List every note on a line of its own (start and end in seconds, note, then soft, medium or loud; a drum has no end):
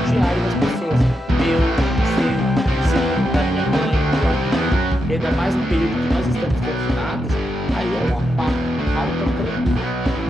0.00 0.12 E1 medium
0.00 1.73 G4 medium
0.00 1.75 B4 medium
0.00 1.76 E5 medium
0.04 0.13 E2 medium
0.04 0.13 B2 medium
0.14 0.22 E1 medium
0.14 0.23 E2 medium
0.14 0.23 B2 medium
0.22 0.50 A#1 medium
0.22 0.52 A#2 loud
0.22 0.52 F3 loud
0.22 0.52 A#3 loud
0.22 kick loud
0.22 snare loud
0.22 open hi-hat medium
0.53 0.61 E1 medium
0.53 0.61 E2 medium
0.53 0.62 B2 medium
0.61 0.71 G1 medium
0.61 0.71 G2 loud
0.61 0.71 D3 loud
0.61 snare loud
0.61 open hi-hat medium
0.71 muted distorted electric guitar stroke medium
0.71 muted fingered electric bass stroke soft
0.91 1.10 E1 medium
0.91 1.07 E2 medium
0.91 1.07 B2 medium
1.00 kick loud
1.00 snare loud
1.00 open hi-hat medium
1.29 1.57 E1 loud
1.29 1.58 E2 medium
1.29 1.58 B2 loud
1.29 1.59 E3 loud
1.29 kick loud
1.39 snare loud
1.39 open hi-hat medium
1.59 1.78 A1 medium
1.59 1.78 A2 medium
1.59 1.79 E3 loud
1.59 1.79 A3 loud
1.59 kick loud
1.78 1.88 C2 medium
1.78 1.89 C3 loud
1.78 1.89 G3 loud
1.78 4.88 G4 medium
1.78 4.89 C5 medium
1.78 4.14 G5 medium
1.78 kick loud
1.78 snare loud
1.78 crash loud
1.90 1.97 C2 medium
1.90 1.98 C3 medium
1.90 1.99 G3 medium
1.98 2.16 A1 loud
1.98 2.17 A2 medium
1.98 2.18 E3 medium
1.98 2.18 A3 loud
1.98 kick loud
2.17 2.28 E2 loud
2.17 2.28 E3 medium
2.17 2.28 B3 loud
2.17 snare loud
2.17 open hi-hat medium
2.29 2.38 C2 medium
2.29 2.38 C3 medium
2.29 2.38 G3 medium
2.39 2.57 C2 medium
2.39 2.54 C3 medium
2.39 2.54 G3 medium
2.56 snare loud
2.56 open hi-hat medium
2.66 2.85 C2 medium
2.66 2.86 C3 medium
2.66 2.86 G3 loud
2.66 2.87 C4 loud
2.66 kick loud
2.85 3.13 E2 loud
2.85 3.15 E3 medium
2.85 3.16 B3 loud
2.85 3.16 E4 loud
2.85 kick loud
2.95 snare loud
2.95 open hi-hat medium
3.16 3.25 C2 medium
3.16 3.24 C3 medium
3.16 3.25 G3 medium
3.26 3.34 C2 medium
3.26 3.34 C3 medium
3.26 3.34 G3 medium
3.34 3.62 F#2 medium
3.34 3.63 F#3 loud
3.34 3.63 C#4 loud
3.34 3.64 F#4 loud
3.34 kick loud
3.34 snare loud
3.34 open hi-hat medium
3.64 3.75 C2 medium
3.64 3.72 C3 medium
3.64 3.72 G3 medium
3.72 3.84 D2 medium
3.72 3.82 D3 medium
3.72 3.83 A3 loud
3.72 snare loud
3.72 open hi-hat medium
3.82 muted distorted electric guitar stroke medium
3.82 muted fingered electric bass stroke soft
3.92 4.21 D2 medium
3.92 4.22 D3 loud
3.92 4.22 A3 medium
3.92 4.23 D4 loud
3.92 kick loud
3.96 4.14 F#5 medium
4.13 4.51 G5 medium
4.13 snare loud
4.13 open hi-hat medium
4.22 4.32 E2 loud
4.22 4.31 E3 loud
4.22 4.32 B3 loud
4.22 kick loud
4.31 4.52 C2 loud
4.31 4.51 C3 medium
4.31 4.52 G3 medium
4.31 4.52 C4 loud
4.52 4.72 E2 medium
4.52 4.71 E3 medium
4.52 4.72 B3 medium
4.52 4.72 E4 loud
4.52 4.78 A5 medium
4.52 snare loud
4.52 open hi-hat medium
4.71 4.91 F#2 medium
4.71 4.91 F#3 medium
4.71 4.92 C#4 medium
4.71 4.92 F#4 loud
4.71 kick loud
4.81 4.92 B5 medium
4.91 kick loud
4.91 open hi-hat soft
5.02 5.22 E1 medium
5.02 5.18 E2 medium
5.02 5.18 B2 medium
5.20 5.60 E1 medium
5.20 5.60 E2 medium
5.20 5.60 B2 medium
5.20 5.61 E3 medium
5.31 kick loud
5.31 snare loud
5.31 open hi-hat soft
5.60 5.89 D2 medium
5.60 5.90 D3 medium
5.60 5.90 A3 medium
5.60 5.91 D4 loud
5.70 kick medium
5.70 open hi-hat soft
5.91 6.19 E1 medium
5.91 6.21 E2 medium
5.91 6.21 B2 medium
5.91 6.21 E3 medium
6.10 kick loud
6.10 snare loud
6.10 open hi-hat soft
6.21 6.30 E1 medium
6.21 6.32 E2 medium
6.21 6.32 B2 medium
6.31 6.40 A1 medium
6.31 6.41 A2 medium
6.31 6.42 E3 medium
6.41 6.50 E1 medium
6.41 6.52 E2 medium
6.41 6.52 B2 medium
6.50 6.58 E1 medium
6.50 6.62 E2 medium
6.50 6.60 B2 medium
6.50 kick loud
6.50 open hi-hat soft
6.59 6.96 B1 medium
6.59 7.00 B2 medium
6.63 7.01 F#3 medium
6.63 7.01 B3 medium
6.89 kick loud
6.89 snare loud
6.89 open hi-hat soft
7.00 7.09 A1 medium
7.00 7.10 A2 medium
7.00 7.11 E3 medium
7.10 7.28 E1 medium
7.10 7.27 E2 medium
7.10 7.27 B2 medium
7.29 7.66 G1 medium
7.29 7.69 G2 medium
7.29 7.69 D3 loud
7.29 7.69 G3 loud
7.29 kick loud
7.29 open hi-hat soft
7.69 7.97 A#1 medium
7.69 7.99 A#2 medium
7.69 7.99 F3 medium
7.69 7.99 A#3 loud
7.69 kick loud
7.69 snare loud
7.69 open hi-hat soft
7.99 8.09 E1 medium
7.99 8.08 E2 medium
7.99 8.09 B2 medium
8.08 kick loud
8.08 open hi-hat medium
8.18 8.38 E1 medium
8.18 8.34 E2 medium
8.18 8.35 B2 medium
8.38 8.76 E1 medium
8.38 8.77 E2 medium
8.38 8.77 B2 medium
8.38 8.78 E3 loud
8.47 kick loud
8.47 snare loud
8.47 open hi-hat soft
8.77 9.06 D2 medium
8.77 9.07 D3 medium
8.77 9.07 A3 medium
8.77 9.07 D4 loud
8.87 kick loud
8.87 open hi-hat soft
9.06 9.35 E1 medium
9.06 9.36 E2 medium
9.06 9.36 B2 medium
9.06 9.37 E3 loud
9.26 kick loud
9.26 snare loud
9.26 open hi-hat soft
9.37 9.45 E1 medium
9.37 9.47 E2 medium
9.37 9.45 B2 medium
9.45 9.56 A1 medium
9.45 9.55 A2 medium
9.45 9.56 E3 medium
9.56 9.66 E1 medium
9.56 9.65 E2 medium
9.56 9.66 B2 medium
9.66 9.76 E1 medium
9.66 9.77 E2 medium
9.66 9.74 B2 medium
9.66 kick loud
9.66 open hi-hat medium
9.76 10.13 B1 medium
9.76 10.15 B2 medium
9.76 10.16 F#3 medium
9.76 10.16 B3 medium
10.06 kick loud
10.06 snare loud
10.06 open hi-hat soft
10.16 10.25 A1 medium
10.16 10.26 A2 medium
10.16 10.26 E3 medium
10.25 10.29 E1 medium